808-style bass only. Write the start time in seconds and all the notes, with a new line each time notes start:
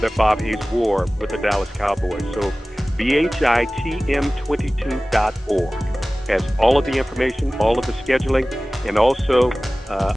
0.17 E1
0.39 E1
0.98 E1
1.97 E1
2.20 E1
2.79 E1
3.78 F#1
4.00 F#1
4.59 F#1
5.58 F#1
5.81 F#1
6.40 F#1
6.71 F#1
7.39 E1
7.61 E1
8.20 E1
9.19 E1
9.42 E1
10.00 E1